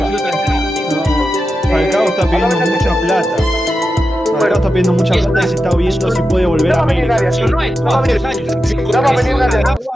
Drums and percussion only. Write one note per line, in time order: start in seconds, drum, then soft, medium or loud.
0.18 closed hi-hat medium
0.32 closed hi-hat soft
0.47 kick loud
0.47 closed hi-hat soft
0.76 closed hi-hat medium
0.90 closed hi-hat soft
1.05 kick loud
1.05 closed hi-hat soft
1.34 closed hi-hat medium
1.48 closed hi-hat soft
1.63 kick loud
1.63 closed hi-hat soft
1.92 closed hi-hat medium
2.07 closed hi-hat soft
2.21 kick loud
2.21 closed hi-hat soft
2.51 closed hi-hat medium
2.66 closed hi-hat soft
2.80 kick loud
2.80 closed hi-hat soft
3.09 closed hi-hat medium
3.23 closed hi-hat soft
3.38 kick loud
3.38 closed hi-hat soft
3.67 closed hi-hat medium
3.82 closed hi-hat soft
3.97 kick loud
3.97 closed hi-hat soft
4.26 closed hi-hat medium
4.40 closed hi-hat soft
4.55 kick medium
4.55 closed hi-hat soft
4.84 closed hi-hat medium
4.99 closed hi-hat soft
5.13 kick loud
5.13 closed hi-hat soft
5.42 closed hi-hat medium
5.57 closed hi-hat soft
5.71 kick loud
5.71 closed hi-hat soft
6.01 closed hi-hat medium
6.15 closed hi-hat soft
6.30 kick medium
6.30 closed hi-hat soft
6.59 closed hi-hat medium
6.74 closed hi-hat soft
6.89 kick loud
6.89 closed hi-hat soft
7.18 closed hi-hat medium
7.33 closed hi-hat soft
7.47 kick loud
7.47 closed hi-hat soft
7.76 closed hi-hat medium
7.91 closed hi-hat soft
8.05 kick loud
8.05 closed hi-hat soft
8.34 closed hi-hat medium
8.49 closed hi-hat soft
8.64 kick loud
8.64 closed hi-hat soft
8.92 closed hi-hat medium
9.07 closed hi-hat soft
9.22 kick medium
9.22 closed hi-hat soft
9.51 closed hi-hat medium
9.66 closed hi-hat soft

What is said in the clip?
absolutamente nada, tío. No, Falcao Eh, está pidiendo mucha plata. Falcao Bueno, está pidiendo mucha plata y se está viendo si puede volver no a va a venir América. nadie no es, No va a venir, años. no va a venir nadie.